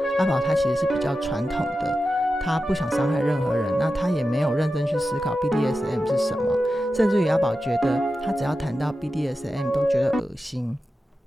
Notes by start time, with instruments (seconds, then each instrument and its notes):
Already playing: synth keys C#4 F4 G#4
0.04 soft synth lead C#5
0.90 synth keys D4 F#4 B4, soft synth lead D5
1.48 soft synth lead F5
2.06 soft synth lead F#5
2.63 soft synth lead D5
2.92 synth keys D4 G#4 B4, soft synth lead C#5
3.21 soft synth lead B4
3.50 soft synth lead C#5
4.07 soft synth lead D5
4.94 soft synth lead B4
5.52 synth keys A3 F#4 G#4, soft synth lead A4
5.81 soft synth lead A4
6.09 soft synth lead C#5
6.38 soft synth lead B4
6.96 soft synth lead B4
7.25 soft synth lead C#5
7.53 soft synth lead F5
7.82 synth keys C#4 F4 G#4
9.56 soft synth lead C#5
10.13 synth keys B3 D4 F#4, soft synth lead B4